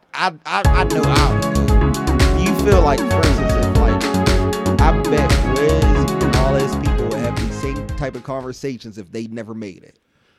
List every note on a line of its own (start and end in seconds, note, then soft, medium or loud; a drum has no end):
0.65 0.74 C#2 loud
0.65 1.00 C#3 medium
0.65 2.70 E3 medium
0.65 1.00 G#3 medium
0.65 2.70 G#3 medium
0.65 1.00 C#4 medium
0.65 6.82 C#4 medium
0.65 1.00 E4 medium
0.65 0.86 G#4 loud
0.65 2.70 G#4 medium
0.65 1.00 C#5 medium
0.65 kick loud
0.65 closed hi-hat medium
0.78 0.87 G#1 medium
0.90 1.22 G#4 medium
0.90 closed hi-hat medium
0.90 high tom medium
1.03 1.13 C#2 medium
1.03 1.39 C#3 medium
1.03 1.39 G#3 medium
1.03 1.39 C#4 medium
1.03 1.39 E4 medium
1.03 1.39 G#4 loud
1.03 closed hi-hat medium
1.16 1.26 C#2 loud
1.16 kick loud
1.16 snare loud
1.16 closed hi-hat medium
1.29 1.39 G#1 medium
1.29 1.61 C#5 medium
1.42 1.78 C#3 medium
1.42 1.78 G#3 medium
1.42 1.78 C#4 medium
1.42 1.78 E4 medium
1.42 1.78 C#5 medium
1.42 closed hi-hat medium
1.55 1.65 C#2 medium
1.55 closed hi-hat medium
1.68 1.78 G#1 loud
1.68 1.89 G#4 medium
1.68 kick loud
1.68 closed hi-hat medium
1.81 1.91 C#2 medium
1.81 2.17 C#3 medium
1.81 2.17 G#3 medium
1.81 2.17 C#4 medium
1.81 2.17 E4 medium
1.81 2.17 C#5 medium
1.81 high tom medium
1.94 2.61 F#4 loud
1.94 closed hi-hat medium
2.07 2.17 C#2 medium
2.07 closed hi-hat medium
2.07 high tom medium
2.20 2.30 C#2 loud
2.20 2.35 C#3 medium
2.20 2.35 G#3 medium
2.20 2.35 C#4 medium
2.20 2.35 E4 medium
2.20 2.35 C#5 medium
2.20 kick loud
2.20 snare loud
2.20 closed hi-hat medium
2.33 2.43 C#2 medium
2.46 2.61 G#3 medium
2.46 2.61 C#4 medium
2.46 2.61 E4 medium
2.46 2.61 C#5 medium
2.46 closed hi-hat medium
2.46 high tom medium
2.59 2.68 C#2 medium
2.59 closed hi-hat medium
2.72 2.81 F#2 loud
2.72 4.77 F#3 medium
2.72 4.77 A3 medium
2.72 3.07 A3 medium
2.72 3.07 C#4 medium
2.72 3.07 F#4 medium
2.72 4.77 F#4 medium
2.72 2.93 A4 loud
2.72 3.07 C#5 medium
2.72 kick loud
2.72 closed hi-hat medium
2.84 2.94 F#1 medium
2.98 3.29 C#5 loud
2.98 closed hi-hat medium
2.98 high tom medium
3.10 3.20 F#2 medium
3.10 3.46 A3 medium
3.10 3.46 C#4 medium
3.10 3.46 F#4 medium
3.10 3.46 A4 loud
3.10 closed hi-hat medium
3.23 3.33 F#2 loud
3.23 kick loud
3.23 snare loud
3.23 closed hi-hat medium
3.36 3.46 F#1 medium
3.36 3.68 D#5 loud
3.49 3.85 A3 medium
3.49 3.85 C#4 medium
3.49 3.85 F#4 medium
3.49 3.85 C#5 medium
3.49 kick medium
3.49 closed hi-hat medium
3.62 3.72 F#2 medium
3.62 closed hi-hat medium
3.75 3.85 C#2 loud
3.75 3.96 A4 medium
3.75 kick loud
3.75 closed hi-hat medium
3.88 3.98 F#2 medium
3.88 4.24 A3 medium
3.88 4.24 C#4 medium
3.88 4.24 F#4 medium
3.88 4.24 C#5 medium
4.01 4.68 G#4 loud
4.01 snare medium
4.01 closed hi-hat medium
4.14 4.24 F#2 medium
4.14 closed hi-hat medium
4.27 4.37 F#2 loud
4.27 4.42 A3 medium
4.27 4.42 C#4 medium
4.27 4.42 F#4 medium
4.27 4.42 C#5 medium
4.27 kick loud
4.27 snare loud
4.27 closed hi-hat medium
4.40 4.49 F#2 medium
4.53 4.68 A3 medium
4.53 4.68 C#4 medium
4.53 4.68 F#4 medium
4.53 4.68 C#5 medium
4.53 closed hi-hat medium
4.66 4.75 F#2 medium
4.66 closed hi-hat medium
4.66 high tom medium
4.78 4.88 C#2 loud
4.78 5.14 C#3 medium
4.78 6.83 E3 medium
4.78 5.14 G#3 medium
4.78 8.88 G#3 medium
4.78 5.14 C#4 medium
4.78 5.14 E4 medium
4.78 8.88 G#4 medium
4.78 5.00 G#4 loud
4.78 5.14 C#5 medium
4.78 kick loud
4.78 closed hi-hat medium
4.91 5.01 G#1 medium
5.05 5.36 G#4 loud
5.05 closed hi-hat medium
5.05 high tom medium
5.17 5.27 C#2 medium
5.17 5.53 C#3 medium
5.17 5.53 G#3 medium
5.17 5.53 C#4 medium
5.17 5.53 E4 medium
5.17 5.53 G#4 loud
5.17 closed hi-hat soft
5.30 5.40 C#2 loud
5.30 kick loud
5.30 snare loud
5.30 closed hi-hat medium
5.43 5.53 G#1 medium
5.43 5.75 C#5 medium
5.56 5.92 C#3 medium
5.56 5.92 G#3 medium
5.56 5.92 C#4 medium
5.56 5.92 E4 medium
5.56 5.92 C#5 medium
5.56 closed hi-hat medium
5.69 5.79 C#2 medium
5.69 closed hi-hat medium
5.82 5.92 G#1 loud
5.82 6.03 G#4 medium
5.82 kick loud
5.82 closed hi-hat medium
5.95 6.05 C#2 medium
5.95 6.31 C#3 medium
5.95 6.31 G#3 medium
5.95 6.31 C#4 medium
5.95 6.31 E4 medium
5.95 6.31 C#5 medium
5.95 high tom medium
6.08 6.75 F#4 loud
6.08 closed hi-hat medium
6.21 6.31 C#2 medium
6.21 closed hi-hat medium
6.21 high tom medium
6.34 6.43 C#2 loud
6.34 6.49 C#3 medium
6.34 6.49 G#3 medium
6.34 6.49 C#4 medium
6.34 6.49 E4 medium
6.34 6.49 C#5 medium
6.34 kick loud
6.34 snare loud
6.34 closed hi-hat medium
6.47 6.56 C#2 medium
6.60 6.75 G#2 medium
6.60 6.75 G#3 medium
6.60 6.75 C#4 medium
6.60 6.75 E4 medium
6.60 6.75 C#5 medium
6.60 closed hi-hat medium
6.60 high tom medium
6.72 6.82 C#2 medium
6.72 closed hi-hat medium
6.85 6.95 G#1 loud
6.85 7.21 G#2 medium
6.85 8.90 D#3 medium
6.85 7.21 G#3 medium
6.85 8.90 C4 medium
6.85 7.21 C4 medium
6.85 7.21 D#4 medium
6.85 7.07 G#4 loud
6.85 7.21 C5 medium
6.85 kick loud
6.85 closed hi-hat medium
6.98 7.08 G#2 medium
6.98 closed hi-hat soft
7.11 7.43 G#4 loud
7.11 closed hi-hat medium
7.11 high tom medium
7.24 7.34 G#1 medium
7.24 7.60 G#2 medium
7.24 7.60 G#3 medium
7.24 7.60 C4 medium
7.24 7.60 D#4 medium
7.24 7.60 G#4 loud
7.24 closed hi-hat soft
7.37 7.47 G#1 loud
7.37 kick loud
7.37 snare loud
7.37 closed hi-hat medium
7.50 7.60 G#2 medium
7.50 7.82 C5 medium
7.63 7.99 G#2 medium
7.63 7.99 G#3 medium
7.63 7.99 C4 medium
7.63 7.99 D#4 medium
7.63 7.99 C5 medium
7.63 kick medium
7.63 closed hi-hat medium
7.76 7.86 G#1 medium
7.76 closed hi-hat medium
7.89 7.99 D#2 loud
7.89 8.10 C5 medium
7.89 kick loud
7.89 closed hi-hat medium
8.02 8.12 G#1 medium
8.02 8.38 G#2 medium
8.02 8.38 G#3 medium
8.02 8.38 C4 medium
8.02 8.38 D#4 medium
8.02 8.38 C5 medium
8.15 8.82 G#4 loud
8.15 snare medium
8.15 closed hi-hat medium
8.28 8.38 G#1 medium
8.28 closed hi-hat medium
8.41 8.50 G#1 loud
8.41 8.56 G#2 medium
8.41 8.56 G#3 medium
8.41 8.56 C4 medium
8.41 8.56 D#4 medium
8.41 8.56 C5 medium
8.41 kick loud
8.41 snare loud
8.41 closed hi-hat medium
8.54 8.63 G#1 medium
8.67 8.82 G#2 medium
8.67 8.82 G#3 medium
8.67 8.82 C4 medium
8.67 8.82 D#4 medium
8.67 8.82 C5 medium
8.67 closed hi-hat medium
8.80 8.89 G#1 medium
8.80 closed hi-hat medium
8.80 high tom medium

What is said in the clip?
I, I I I know I would go? Do you feel like, for hmm, instance, hmm. if like I bet Wiz and all his people would have the same type of conversations if they never made it?